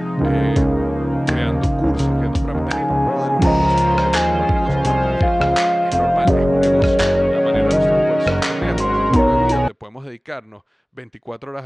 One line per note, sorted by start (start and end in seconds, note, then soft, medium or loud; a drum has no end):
0.00 0.18 C3 medium
0.00 0.15 F3 medium
0.00 3.38 F3 medium
0.00 0.18 G#3 medium
0.00 0.16 C4 medium
0.00 0.17 D#4 medium
0.00 3.38 D#4 medium
0.00 0.18 G#4 medium
0.00 0.19 F5 medium
0.17 0.52 C#2 medium
0.17 3.01 C#3 medium
0.17 3.39 C#3 medium
0.17 3.39 A#3 medium
0.17 3.02 C#4 medium
0.22 3.03 D#4 medium
0.22 3.04 A#4 medium
0.26 3.05 F5 medium
0.56 1.18 C#2 loud
0.56 kick loud
0.56 closed hi-hat medium
1.27 1.59 D#2 medium
1.27 finger snap loud
1.27 closed hi-hat medium
1.63 kick medium
1.63 closed hi-hat medium
1.83 1.97 C#2 medium
1.99 2.30 C#2 loud
1.99 closed hi-hat medium
2.35 2.43 D#2 soft
2.35 kick medium
2.35 closed hi-hat medium
2.54 2.69 D#2 medium
2.71 2.79 C#2 soft
2.71 3.46 G#5 loud
2.71 finger snap loud
2.71 closed hi-hat medium
2.90 3.08 C#2 medium
3.06 3.37 C#3 loud
3.39 4.15 C#2 loud
3.39 6.22 F3 medium
3.39 6.25 G#3 medium
3.39 6.23 C#4 medium
3.39 6.25 C#4 medium
3.39 6.25 F4 medium
3.39 6.25 C5 medium
3.39 kick loud
3.39 closed hi-hat medium
3.39 crash medium
3.43 6.24 F4 medium
3.43 6.25 C5 medium
3.43 4.17 A#5 loud
3.47 6.26 D#5 medium
3.78 closed hi-hat medium
3.98 cross-stick medium
4.13 4.44 D#2 loud
4.13 4.86 G#5 loud
4.13 clap loud
4.13 closed hi-hat medium
4.49 kick medium
4.69 4.83 C#2 medium
4.85 5.16 C2 loud
4.85 5.01 G#5 loud
4.85 closed hi-hat medium
5.21 5.89 F5 loud
5.21 kick medium
5.40 5.54 C#2 medium
5.40 cross-stick medium
5.56 clap loud
5.56 closed hi-hat medium
5.92 6.23 F1 medium
5.92 6.31 F5 medium
5.92 closed hi-hat medium
6.25 6.89 F#1 loud
6.25 9.11 D#3 medium
6.25 9.08 F#3 medium
6.25 9.09 C#4 medium
6.25 9.11 C#4 medium
6.25 9.68 F#4 medium
6.25 9.68 A#4 medium
6.25 kick loud
6.25 closed hi-hat medium
6.29 9.10 G#4 medium
6.29 9.11 A#4 medium
6.29 7.74 C#5 loud
6.33 9.12 D#5 medium
6.63 closed hi-hat medium
6.82 kick loud
6.82 cross-stick medium
6.99 7.30 F#1 medium
6.99 clap loud
6.99 closed hi-hat medium
7.54 7.72 G#1 medium
7.70 8.01 F#1 loud
7.70 8.43 D#5 medium
7.70 closed hi-hat medium
8.25 8.40 F#1 medium
8.25 cross-stick medium
8.42 clap loud
8.42 closed hi-hat medium
8.61 8.79 A#1 medium
8.78 9.09 G#1 medium
8.78 9.17 C6 loud
8.78 closed hi-hat medium
9.10 9.68 B1 loud
9.10 9.68 B2 medium
9.10 9.68 D#3 medium
9.10 9.68 B3 medium
9.10 kick loud
9.10 closed hi-hat medium
9.14 9.68 D#4 medium
9.14 9.68 A#4 medium
9.14 9.53 A#5 loud
9.18 9.68 C#5 medium
9.49 9.68 G#5 loud
9.49 closed hi-hat medium